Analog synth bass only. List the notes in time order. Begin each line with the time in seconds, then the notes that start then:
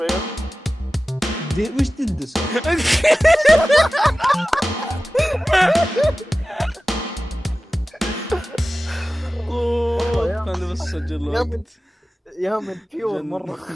0.09 C2
0.37 C2
0.80 C2
1.08 C3
1.22 C2
1.51 C2
1.79 D#2
2.07 D#2
2.36 D#2
2.64 D#2
2.78 D#2
2.93 D#2
3.21 D#2
3.49 D#2
3.77 D#2
4.06 F2
4.34 F3
4.62 F2
4.90 F2
5.33 F2
5.61 F3
5.75 F2
6.04 F2
6.32 A#1
6.60 A#1
6.89 A#1
7.17 A#1
7.31 A#1
7.45 A#1
7.73 A#1
8.02 A#1
8.30 D2
8.58 D#2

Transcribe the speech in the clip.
أيوه. دي وش دلدسور؟ يا- أنا بس سجل وقت. يا من بيور مرة.